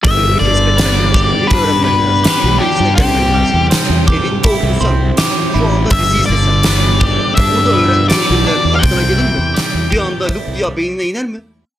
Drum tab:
HH |o-o-o-o-|o-o-o-o-|o-o-o-o-|o-o-o-o-|
SD |--o---o-|--o---o-|--o---o-|--o---o-|
BD |o--oo---|o--oo---|o--oo---|o--oo---|